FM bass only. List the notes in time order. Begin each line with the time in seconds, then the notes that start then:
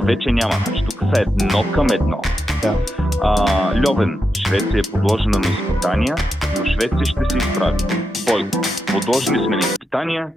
0.03 G2
0.28 G1
0.41 G2
0.52 G2
0.77 G1
1.02 G2
1.27 G1
1.51 G2
1.75 D1
2.00 D2
2.25 D1
2.38 D2
2.49 D2
2.74 D1
2.98 D2
3.23 D1
3.48 D2
3.72 D1
3.97 G2
4.22 G1
4.35 G2
4.46 G2
4.70 G1
4.95 G2
5.20 G1
5.44 G2
5.69 D1
5.93 D2
6.18 D1
6.31 D2
6.43 D2
6.67 D1
6.92 D2
7.17 D1
7.41 D2
7.66 D1
7.90 G2
8.15 G1
8.28 G2
8.39 G2
8.64 G1
8.88 G2
9.13 G1
9.38 G2
9.62 D1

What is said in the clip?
вече няма. Значи тук са едно към едно. Да. А, Льовен, Швеция е подложена на изпитания, но Швеция ще се изправи. Бойко, подложени сме на изпитания,